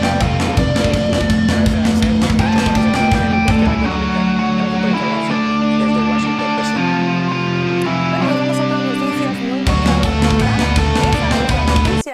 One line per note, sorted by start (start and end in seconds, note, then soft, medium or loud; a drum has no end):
0.00 0.11 F1 medium
0.00 0.18 F2 medium
0.00 0.19 C3 medium
0.00 0.20 D5 medium
0.00 0.21 G5 medium
0.00 snare loud
0.20 0.47 F1 medium
0.20 0.37 F2 medium
0.20 0.37 C3 medium
0.20 0.38 A4 medium
0.20 0.39 F5 loud
0.20 kick loud
0.20 crash medium
0.39 0.55 F2 medium
0.39 0.55 C3 medium
0.39 0.57 A4 medium
0.39 0.58 F5 medium
0.39 snare loud
0.57 0.70 F1 medium
0.57 0.73 F2 medium
0.57 0.74 C3 medium
0.57 1.64 D5 loud
0.57 kick loud
0.57 crash medium
0.75 0.89 F1 loud
0.75 0.92 D3 loud
0.75 0.92 A3 medium
0.75 0.93 D4 loud
0.75 snare loud
0.84 kick loud
0.93 1.07 F1 loud
0.93 1.10 D3 medium
0.93 1.10 A3 loud
0.93 kick loud
0.93 crash medium
1.12 1.25 F1 medium
1.12 1.28 D3 medium
1.12 1.28 A3 medium
1.12 snare loud
1.21 kick medium
1.30 1.43 F1 medium
1.30 1.46 D3 medium
1.30 1.47 A3 medium
1.30 kick loud
1.30 crash medium
1.48 1.61 F1 medium
1.48 1.64 D3 medium
1.48 1.64 A3 medium
1.48 snare loud
1.66 1.79 F1 medium
1.66 1.82 D3 medium
1.66 1.82 A3 medium
1.66 kick loud
1.66 crash medium
1.83 1.98 F1 medium
1.83 2.00 D3 medium
1.83 2.00 A3 medium
1.83 snare loud
2.02 2.16 F1 medium
2.02 2.19 D3 medium
2.02 2.19 A3 medium
2.02 kick loud
2.02 crash medium
2.21 2.34 F1 loud
2.21 2.37 D3 medium
2.21 2.37 A3 medium
2.21 snare loud
2.30 kick medium
2.39 2.65 F1 loud
2.39 2.55 D3 medium
2.39 2.56 A3 loud
2.39 2.57 C5 medium
2.39 2.57 A5 loud
2.39 kick loud
2.39 crash medium
2.58 2.74 D3 medium
2.58 2.74 A3 medium
2.58 2.74 C5 medium
2.58 2.77 A5 medium
2.58 snare loud
2.66 kick medium
2.75 3.01 F1 loud
2.75 2.92 D3 medium
2.75 2.92 A3 medium
2.75 2.94 D5 medium
2.75 2.94 G5 medium
2.75 kick loud
2.75 crash medium
2.93 3.10 D3 medium
2.93 3.10 A3 medium
2.93 3.11 D5 medium
2.93 3.12 G5 loud
2.93 snare loud
3.12 3.38 F1 loud
3.12 3.28 D3 medium
3.12 3.28 A3 medium
3.12 3.30 D5 medium
3.12 3.31 G5 medium
3.12 kick loud
3.12 snare medium
3.30 3.46 D3 medium
3.30 3.46 A3 medium
3.30 3.48 D5 medium
3.30 3.49 G5 loud
3.47 3.61 F1 medium
3.47 3.64 D3 medium
3.47 3.64 A3 medium
3.47 3.67 D4 medium
3.47 3.67 A4 medium
3.47 3.66 D5 medium
3.47 kick loud
3.47 mid tom loud
3.65 3.79 C2 loud
3.65 3.82 D3 medium
3.65 3.84 E3 medium
3.65 3.82 A3 medium
3.65 3.85 E4 medium
3.65 floor tom loud
3.84 4.74 D3 loud
3.84 4.36 F#3 medium
3.84 4.76 A3 loud
3.84 4.73 D4 loud
3.84 4.38 F#4 loud
4.39 4.90 F#3 medium
4.39 4.94 F#4 loud
4.75 4.92 D3 medium
4.75 4.94 A3 medium
4.75 4.92 D4 medium
4.93 5.28 D3 medium
4.93 5.28 E3 medium
4.93 5.30 A3 medium
4.93 5.30 D4 medium
4.93 5.30 E4 medium
5.29 6.19 D3 loud
5.29 6.20 A3 loud
5.29 6.38 D4 loud
5.29 6.18 D4 loud
5.29 6.36 D5 medium
6.20 6.37 D3 medium
6.20 6.38 A3 medium
6.20 6.37 D4 loud
6.38 6.74 D3 medium
6.38 6.74 A3 medium
6.38 6.57 D4 medium
6.38 6.75 D4 medium
6.38 6.56 D5 medium
6.58 6.76 D4 loud
6.58 6.75 D5 medium
6.74 7.65 F2 loud
6.74 7.65 C3 loud
6.74 7.27 F3 medium
6.74 7.64 F3 loud
6.74 7.31 F4 loud
7.32 7.82 F3 medium
7.32 7.86 F4 medium
7.66 7.83 F2 medium
7.66 7.84 C3 medium
7.66 7.83 F3 loud
7.84 8.20 F2 medium
7.84 8.19 C3 medium
7.84 8.19 E3 medium
7.84 8.21 F3 medium
7.84 8.21 E4 medium
8.20 9.11 C3 medium
8.20 9.11 G3 loud
8.20 9.10 C4 loud
8.20 9.27 D4 medium
8.20 9.27 D5 medium
9.12 9.29 C3 medium
9.12 9.30 G3 medium
9.12 9.29 C4 medium
9.30 9.65 C3 medium
9.30 9.66 G3 medium
9.30 9.67 C4 medium
9.66 9.92 D2 loud
9.66 10.56 D3 loud
9.66 10.01 F#3 medium
9.66 10.59 A3 loud
9.66 10.56 D4 loud
9.66 10.02 F#4 loud
9.66 kick loud
9.66 crash medium
9.86 snare loud
10.03 10.16 D2 loud
10.03 10.21 A3 medium
10.03 10.22 A4 medium
10.03 kick loud
10.03 crash medium
10.20 10.33 D2 medium
10.20 10.39 A3 medium
10.20 10.41 A4 medium
10.20 snare loud
10.31 kick medium
10.39 10.52 A1 medium
10.39 10.75 B3 medium
10.39 10.78 B4 loud
10.39 kick loud
10.39 crash medium
10.57 10.70 D2 medium
10.57 10.75 D3 medium
10.57 10.77 A3 medium
10.57 10.75 D4 medium
10.57 snare loud
10.76 10.89 D2 loud
10.76 11.11 D3 medium
10.76 11.13 A3 medium
10.76 11.11 A3 medium
10.76 11.13 D4 medium
10.76 11.15 A4 loud
10.76 kick loud
10.76 crash medium
10.94 11.07 D2 medium
10.94 snare loud
11.03 kick medium
11.12 11.25 D2 loud
11.12 12.01 D3 loud
11.12 12.01 A3 loud
11.12 11.31 D4 loud
11.12 12.01 D4 loud
11.12 11.31 D5 loud
11.12 kick loud
11.12 crash medium
11.31 11.44 C2 medium
11.31 11.49 C4 medium
11.31 11.51 C5 medium
11.31 snare loud
11.48 11.62 D2 loud
11.48 11.84 B3 medium
11.48 11.87 B4 loud
11.48 kick loud
11.48 crash medium
11.67 11.80 D2 medium
11.67 snare loud
11.76 kick medium
11.85 11.98 D2 loud
11.85 12.01 A3 medium
11.85 12.01 A4 loud
11.85 kick loud
11.85 crash medium